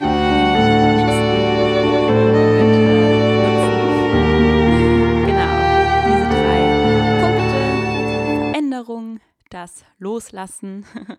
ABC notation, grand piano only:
X:1
M:4/4
L:1/16
Q:1/4=58
K:Dphr
V:1 name="Grand piano"
D,, D A,, D A G A D A,, D A,, D A G A D | E,, B, B,, B, G F G B, D,, D A,, D A G A D |]